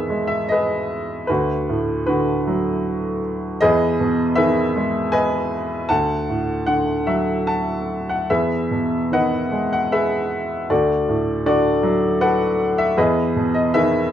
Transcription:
0.00 1.25 E2 soft
0.00 0.86 B2 soft
0.00 1.25 D#3 soft
0.00 0.52 G#4 medium
0.00 0.52 B4 soft
0.00 0.49 D#5 medium
0.00 0.26 E5 medium
0.10 1.26 G#3 soft
0.27 0.49 E5 medium
0.49 1.26 G#4 soft
0.49 1.26 B4 soft
0.49 1.31 D#5 medium
1.27 3.57 D2 soft
1.27 2.07 F#4 soft
1.27 2.05 B4 medium
1.69 3.19 A2 soft
2.06 3.58 D3 soft
2.06 3.20 F#4 soft
2.06 2.80 B4 medium
2.47 3.58 F#3 soft
3.61 5.86 E2 medium
3.61 4.36 G#4 medium
3.61 4.35 B4 medium
3.61 4.33 D#5 medium
4.00 5.48 B2 soft
4.36 5.86 D#3 medium
4.36 5.48 G#4 medium
4.36 5.11 B4 medium
4.36 5.15 E5 medium
4.76 5.87 G#3 soft
5.12 5.86 B4 medium
5.12 5.86 D#5 medium
5.12 5.92 G#5 medium
5.89 8.26 D2 medium
5.89 6.65 F#5 medium
5.89 6.69 A5 medium
6.29 7.85 A2 soft
6.66 8.26 D3 soft
6.66 7.08 F#5 medium
7.07 8.26 F#3 soft
7.07 7.49 E5 medium
7.47 8.08 F#5 soft
7.47 8.11 A5 medium
8.09 8.28 F#5 medium
8.30 10.66 E2 soft
8.30 9.49 G#4 soft
8.30 9.12 B4 soft
8.30 9.14 E5 medium
8.71 10.27 B2 soft
9.12 10.66 D#3 soft
9.12 9.91 B4 medium
9.12 10.28 D#5 medium
9.12 9.71 F#5 medium
9.52 10.66 G#3 soft
9.73 9.91 F#5 medium
9.92 10.66 G#4 medium
9.92 10.66 B4 soft
9.92 10.73 E5 medium
10.70 12.94 D2 soft
10.70 11.45 F#4 soft
10.70 11.45 A4 soft
10.70 11.45 D5 medium
11.09 12.56 A2 soft
11.46 12.94 D3 soft
11.46 12.56 F#4 medium
11.46 12.20 A4 medium
11.46 12.24 D5 medium
11.83 12.94 F#3 medium
12.21 12.94 A4 medium
12.21 12.94 B4 medium
12.21 12.75 F#5 medium
12.78 12.98 E5 medium
12.98 14.12 E2 medium
12.98 13.73 G#4 medium
12.98 13.73 B4 medium
12.98 13.53 D#5 medium
13.36 14.12 B2 soft
13.54 13.75 D#5 medium
13.74 14.12 D#3 medium
13.74 14.12 G#4 soft
13.74 14.12 B4 medium
13.74 14.12 E5 medium

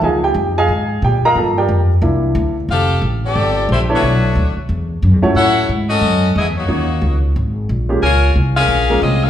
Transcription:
0.01 0.34 C#2 medium
0.01 0.54 F3 medium
0.01 0.54 A#3 soft
0.01 0.54 D#4 medium
0.01 0.24 G#4 medium
0.01 0.24 D#5 medium
0.01 0.24 F5 medium
0.01 0.24 G#5 medium
0.24 0.55 G4 medium
0.24 0.55 G5 medium
0.34 0.68 F2 loud
0.58 1.01 G#4 medium
0.58 1.01 D#5 medium
0.58 1.01 F5 medium
0.58 1.00 G#5 loud
0.68 1.01 G#2 medium
1.02 1.22 A#2 loud
1.02 1.25 G4 medium
1.02 1.24 G5 medium
1.23 1.37 A#4 medium
1.23 1.37 D#5 medium
1.23 1.37 F5 medium
1.23 1.37 A#5 loud
1.23 muted upright bass stroke soft
1.35 1.68 G2 medium
1.35 1.88 A#3 soft
1.35 1.89 F4 medium
1.35 1.58 A4 medium
1.35 1.58 A5 medium
1.58 1.89 G4 medium
1.58 1.89 A#4 medium
1.58 1.89 D5 medium
1.58 1.89 G5 medium
1.68 2.01 F2 medium
2.02 2.34 C2 loud
2.02 2.54 A#3 medium
2.02 2.54 D4 medium
2.02 2.54 E4 medium
2.35 2.68 D2 loud
2.69 3.01 F1 medium
2.69 3.02 C4 loud
2.69 3.02 G4 loud
2.69 3.02 A4 loud
2.69 3.02 F5 loud
3.02 3.35 A1 medium
3.26 3.67 C4 medium
3.26 3.68 G4 medium
3.26 3.68 A4 medium
3.26 3.68 D5 loud
3.35 3.68 G1 loud
3.69 4.01 A#1 loud
3.73 3.82 A3 medium
3.73 3.81 E4 medium
3.73 3.81 G4 medium
3.73 3.81 C5 loud
3.89 4.01 B3 medium
3.89 4.01 D4 medium
3.89 4.01 E4 medium
3.89 4.01 A4 medium
3.89 4.01 C#5 medium
3.95 4.55 A3 medium
3.95 4.55 D4 medium
3.95 4.55 F#4 medium
3.95 4.55 C#5 loud
4.02 4.35 B1 medium
4.35 4.55 D2 loud
4.57 muted upright bass stroke soft
4.69 5.01 E2 medium
5.02 5.13 F#2 loud
5.13 5.23 E2 medium
5.22 5.34 D2 medium
5.22 5.66 A3 medium
5.22 5.66 C#4 medium
5.22 5.66 E4 medium
5.22 5.66 F#4 medium
5.22 5.67 C#5 medium
5.35 5.68 A2 medium
5.35 5.67 E4 loud
5.35 5.67 A4 loud
5.35 5.67 C#5 loud
5.35 5.67 F#5 loud
5.69 6.01 G#2 loud
5.90 6.32 C#4 medium
5.90 6.32 F#4 medium
5.90 6.32 A4 medium
5.90 6.32 D#5 loud
6.01 6.34 F#2 medium
6.36 6.68 E2 loud
6.36 6.47 B3 medium
6.36 6.47 E4 medium
6.36 6.47 G#4 medium
6.36 6.47 D#5 medium
6.58 7.20 A#3 medium
6.58 7.20 D#4 medium
6.58 7.20 F#4 medium
6.58 7.20 C#5 medium
6.68 7.01 D#2 medium
6.68 6.87 A#3 medium
6.68 6.87 C#4 medium
6.68 6.88 D#4 medium
6.68 6.87 F#4 medium
6.68 6.88 C#5 medium
7.02 7.34 C#2 medium
7.36 7.68 G#1 medium
7.69 8.01 A#1 loud
7.89 8.01 G#3 medium
7.89 8.01 A#3 medium
7.89 8.01 C#4 medium
7.89 8.01 F4 medium
7.89 8.01 G4 medium
8.03 8.35 C#2 medium
8.03 8.34 F4 loud
8.03 8.34 A#4 loud
8.03 8.33 C#5 loud
8.03 8.33 G#5 loud
8.36 8.68 C2 loud
8.57 8.99 C#4 loud
8.57 8.99 G#4 medium
8.57 8.99 A#4 loud
8.57 8.99 F5 loud
8.68 9.01 A#1 medium
8.90 9.30 G#3 medium
8.90 9.30 A#3 medium
8.90 9.30 C#4 medium
8.90 9.30 F4 medium
8.90 9.30 A#4 medium
9.02 9.30 C2 loud
9.02 9.23 C4 medium
9.02 9.23 F4 medium
9.02 9.23 G#4 medium
9.02 9.24 D#5 loud
9.24 9.30 C#4 medium
9.24 9.30 G#4 medium
9.24 9.30 A#4 medium
9.24 9.30 F5 loud

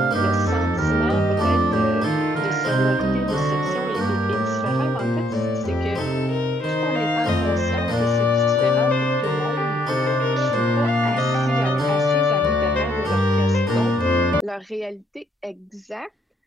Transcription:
0.00 0.12 C3 soft
0.00 0.14 C3 medium
0.00 0.11 A3 soft
0.00 0.12 C4 soft
0.00 0.15 D4 medium
0.00 0.13 F4 soft
0.00 0.14 F5 loud
0.11 0.43 A#3 soft
0.11 1.36 D#4 soft
0.11 0.46 G4 medium
0.15 0.48 G2 medium
0.15 0.44 G2 soft
0.15 0.77 D#4 medium
0.46 0.77 F2 medium
0.46 0.75 F2 medium
0.46 0.78 A4 medium
0.78 1.12 D#2 medium
0.78 1.07 D#2 medium
0.78 1.44 G4 medium
0.78 1.10 A#4 medium
1.09 1.42 G2 medium
1.09 1.39 G2 soft
1.09 1.39 D#5 medium
1.37 2.01 A3 soft
1.37 2.02 D4 soft
1.37 2.02 F4 soft
1.37 1.74 D5 medium
1.42 1.70 F2 soft
1.42 1.73 F2 medium
1.42 2.05 D4 medium
1.72 2.04 A2 medium
1.72 2.02 A2 medium
1.72 2.06 G4 medium
2.02 2.33 D#3 soft
2.02 2.36 D#3 medium
2.02 2.64 D#4 soft
2.02 2.71 F4 medium
2.02 2.65 G4 soft
2.02 2.35 A4 medium
2.35 2.65 D3 soft
2.35 2.68 D3 medium
2.35 2.67 A#4 medium
2.64 3.27 C4 soft
2.64 3.29 D#4 soft
2.64 3.30 G4 soft
2.68 2.97 C3 soft
2.68 3.00 C3 medium
2.68 3.33 D#4 medium
2.68 3.02 C5 medium
3.00 3.32 C2 medium
3.00 3.30 C2 soft
3.00 3.33 D#5 medium
3.28 3.95 C4 soft
3.28 3.95 D4 soft
3.33 3.62 D3 soft
3.33 3.65 D3 medium
3.33 3.68 D4 medium
3.33 4.01 F#4 medium
3.66 3.96 F#3 soft
3.66 3.98 F#3 medium
3.66 3.98 A4 medium
3.95 4.29 A#3 soft
3.95 4.30 D4 soft
3.95 4.58 A#4 medium
3.99 4.34 G2 soft
3.99 4.29 G2 soft
3.99 5.33 G4 medium
4.33 4.65 A2 medium
4.33 4.63 A2 soft
4.65 4.99 C3 medium
4.65 4.96 C3 soft
4.65 5.01 A#4 soft
4.99 5.29 A#2 soft
4.99 5.32 A#2 medium
4.99 5.35 C5 medium
5.32 5.62 A2 soft
5.32 5.65 A2 medium
5.32 5.65 D5 medium
5.65 5.95 F2 soft
5.65 5.98 F2 medium
5.65 6.00 G4 medium
5.96 6.60 C3 medium
5.96 7.23 C4 soft
5.96 7.24 D#4 soft
5.96 6.30 A4 medium
6.31 6.62 A#4 medium
6.63 7.29 D#3 medium
6.63 7.24 D#3 soft
6.63 7.29 D#4 medium
6.63 6.97 C5 medium
6.95 7.30 F5 medium
7.24 7.92 F2 medium
7.24 7.89 A3 soft
7.24 7.90 C4 soft
7.24 7.92 C4 medium
7.24 7.90 F4 soft
7.29 7.89 F2 medium
7.29 7.44 D#5 medium
7.45 7.59 D5 medium
7.60 7.79 C5 medium
7.78 7.93 D#5 medium
7.88 9.82 A#3 soft
7.88 9.83 D4 soft
7.88 9.83 F4 soft
7.92 8.57 A#2 medium
7.92 8.54 A#2 soft
7.92 12.39 D4 medium
7.92 8.93 D5 medium
8.58 9.22 C3 medium
8.58 9.20 C3 soft
8.91 9.23 C5 medium
9.23 9.87 D3 medium
9.23 9.84 D3 soft
9.23 9.58 A#4 medium
9.57 9.90 G4 medium
9.87 10.51 C3 medium
9.87 10.49 C3 soft
9.87 11.75 D#4 soft
9.87 10.08 A4 medium
9.87 11.76 C5 soft
10.07 10.22 C5 medium
10.22 10.37 A#4 medium
10.39 10.55 D5 medium
10.52 11.15 A#2 medium
10.52 11.12 A#2 medium
10.52 10.84 C5 medium
10.85 11.19 F5 medium
11.16 11.82 C3 medium
11.16 11.76 C3 soft
11.16 11.36 D#5 medium
11.34 11.48 G5 medium
11.49 11.64 F5 medium
11.65 11.72 D#5 medium
11.78 12.43 D3 medium
11.78 12.40 D3 medium
11.78 13.02 D4 soft
11.78 13.03 A4 soft
11.78 12.73 D5 medium
12.44 13.05 D2 medium
12.44 13.03 D2 soft
12.44 13.05 F#4 medium
12.75 12.82 C5 medium
12.90 13.08 A4 medium
13.05 13.68 G2 medium
13.05 13.66 G2 medium
13.05 13.66 D4 soft
13.05 13.46 G4 medium
13.05 13.67 G4 soft
13.05 13.56 A#4 medium
13.54 13.69 C5 medium
13.67 13.99 A#2 medium
13.67 13.98 A#2 soft
13.67 14.40 D4 soft
13.67 14.40 D4 medium
13.67 14.40 G4 soft
13.67 14.00 A#4 medium
14.00 14.34 F2 medium
14.00 14.29 F2 soft
14.00 14.32 C5 medium
14.32 14.40 D2 medium
14.32 14.40 D2 soft
14.32 14.39 D5 medium

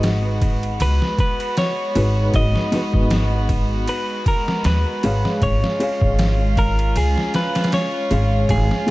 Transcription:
0.00 0.77 G#1 medium
0.00 1.91 G#3 medium
0.00 8.91 G#3 medium
0.00 5.37 B3 medium
0.00 1.91 D#4 medium
0.00 1.92 F#4 medium
0.00 5.38 F#4 medium
0.00 1.93 B4 medium
0.00 0.81 D#5 loud
0.00 snare loud
0.00 ride medium
0.42 kick loud
0.42 ride medium
0.63 ride soft
0.80 0.99 C#2 loud
0.80 1.19 B4 loud
0.80 ride medium
1.02 snare soft
1.18 1.58 B4 medium
1.18 kick loud
1.18 ride medium
1.40 ride soft
1.57 2.35 C#5 medium
1.57 snare loud
1.57 ride medium
1.95 2.30 G#1 medium
1.95 2.68 G#3 medium
1.95 2.68 D#4 medium
1.95 2.69 F#4 medium
1.95 2.69 B4 medium
1.95 ride medium
2.34 2.53 G#1 loud
2.34 3.85 D#5 loud
2.34 kick loud
2.34 ride medium
2.56 snare soft
2.72 4.99 G#3 medium
2.72 5.00 B3 medium
2.72 4.99 D#4 medium
2.72 5.00 F#4 medium
2.72 snare soft
2.72 ride medium
2.94 3.85 G#1 medium
2.94 kick medium
3.11 snare loud
3.11 ride medium
3.49 kick loud
3.49 ride medium
3.88 4.24 B4 medium
3.88 ride medium
4.26 4.66 A#4 medium
4.26 kick loud
4.26 ride medium
4.48 snare medium
4.64 4.84 D#2 medium
4.64 5.43 B4 medium
4.64 snare loud
4.64 ride medium
5.03 5.22 G#1 medium
5.03 5.76 G#3 medium
5.03 5.76 G#4 medium
5.03 5.77 C#5 medium
5.03 5.77 F5 medium
5.03 ride medium
5.25 snare medium
5.42 5.61 G#1 loud
5.42 8.91 C#4 medium
5.42 8.91 F4 medium
5.42 6.15 C#5 medium
5.42 kick loud
5.42 ride medium
5.64 snare medium
5.79 8.06 G#3 medium
5.79 8.07 G#4 medium
5.79 8.07 C#5 medium
5.79 8.08 F5 medium
5.79 ride medium
6.02 6.92 G#1 medium
6.02 kick medium
6.19 snare loud
6.19 ride medium
6.57 6.97 A#4 loud
6.57 kick medium
6.57 ride medium
6.79 ride soft
6.96 7.14 C#2 loud
6.96 7.32 G#4 loud
6.96 ride medium
7.18 snare soft
7.34 7.73 B4 medium
7.34 snare loud
7.34 ride medium
7.55 snare medium
7.55 ride medium
7.64 snare medium
7.64 ride medium
7.72 8.52 C#5 loud
7.72 snare loud
7.72 ride medium
8.11 8.45 G#1 loud
8.11 8.84 G#3 medium
8.11 8.84 G#4 medium
8.11 8.84 C#5 medium
8.11 8.84 F5 medium
8.11 ride medium
8.49 8.68 G#1 loud
8.49 8.91 G#4 medium
8.49 kick loud
8.49 ride medium
8.71 snare soft
8.87 8.91 G#3 medium
8.87 8.91 G#4 medium
8.87 ride medium

